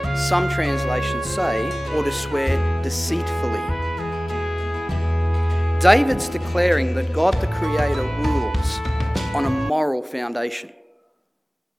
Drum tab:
SD |----------------|----------------|----------------|------------o---|
FT |----------------|----------------|----------------|o--o--o-o-oo----|
BD |----------------|----------------|----------------|o-------o-------|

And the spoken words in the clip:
Some translations say, or to swear deceitfully. David's declaring that God the Creator rules on a moral foundation.